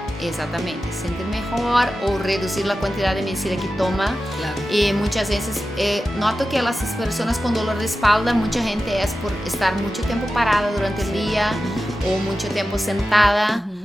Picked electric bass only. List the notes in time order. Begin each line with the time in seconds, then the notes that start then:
0.09 A1
0.83 A1
1.08 E2
1.33 F#1
2.07 G1
2.83 B1
3.07 G2
3.32 G1
4.07 D2
4.81 D2
5.06 A1
5.31 C#2
6.06 E2
6.81 G#2
7.05 E3
7.30 E2
8.05 A1
8.79 A1
9.04 E2
9.29 F#1
10.03 E1
10.77 A1
11.01 E2
11.27 F#1
11.51 G1
11.76 A1
12.01 A1
12.49 G2
12.99 A2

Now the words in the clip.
Exatamente, sentir mejor ou reduzir a quantidade de medicina que toma. Claro. E muitas vezes eh, noto que essas pessoas com dolor de espalda, muita gente é por estar muito tempo parada durante o dia ou muito tempo sentada,